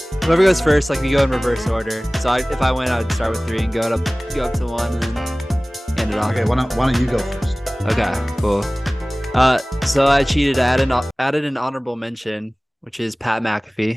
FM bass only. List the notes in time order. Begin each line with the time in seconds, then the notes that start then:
0.12 G1
0.46 A1
0.94 A1
1.32 A1
1.66 A1
2.04 A1
2.38 E1
2.86 E2
3.24 E2
3.58 E2
3.96 E2
4.30 D1
4.78 D2
5.16 D2
5.50 D2
5.88 D2
6.22 G2
6.70 G1
7.08 G1
7.42 G1
7.80 G2
8.14 D2
8.62 A1
9.00 A1
9.34 A1
9.72 A1
10.06 E1
10.54 E2
10.92 E2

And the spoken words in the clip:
whoever goes first, like we go in reverse order. So I, if I win, I'd start with three and go up, go up to one, and then hand it off. Okay, why don't why don't you go first? Okay, cool. Uh, so I cheated. I added an, added an honorable mention, which is Pat McAfee.